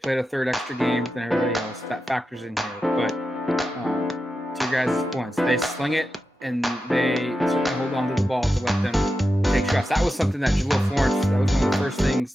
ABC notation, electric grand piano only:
X:1
M:4/4
L:1/16
Q:"Swing 16ths" 1/4=118
K:Ddor
V:1 name="Electric grand piano"
z6 [F,CDEA] z3 [F,CDEB] z4 z | z6 [F,CDEA]4- [F,CDEA] [F,CDEA] z2 [F,CDEA]2- | [F,CDEA]6 [F,CDEA] z3 [F,CDEB] z4 z | z6 [F,CDEA]4 [F,CDEA]6 |
z6 [G,B,DFA] z3 [G,B,DFB] z4 z | z6 [G,B,DFA]4- [G,B,DFA] [G,B,DFA] z2 [G,B,DFA]2 |]